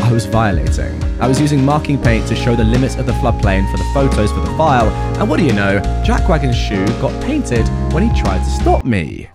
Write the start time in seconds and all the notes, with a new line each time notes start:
Already playing: D#2 G3 C#4 D#4 C#5
0.19 ride
0.32 D#2, ride
0.53 kick
0.67 D#2, kick, ride
1.01 kick, ride
1.19 G3 C#4, snare
1.25 D#4
1.36 snare, ride
1.57 snare
1.70 ride
2.02 A#1 A#3 C#4, kick, crash, ride
2.08 G#4
2.39 G#5, ride
2.60 kick
2.74 G5, snare, ride
3.09 A#1 G#5, snare, ride
3.29 kick
3.43 A#5, kick, ride
3.77 open hi-hat
3.95 A#3 C#4, snare
3.99 G#4 C#6
4.12 C#2, snare, ride
4.46 F1 A#5, ride
4.67 snare
4.78 A#1 A#3 C#4, kick, ride
4.82 G#4 G#5
5.15 G5, ride
5.49 F5, snare, ride
5.70 ride
5.84 A#1, ride
6.04 kick
6.18 kick, ride
6.52 A#1, kick, ride
6.71 A#3 C#4, snare
6.77 G#4
6.87 snare, ride
7.08 snare
7.21 ride
7.53 C2 G#3 D#4, kick, ride
7.59 F4
7.91 G#5, ride
8.11 kick
8.25 snare, ride
8.59 C2 G5, snare, ride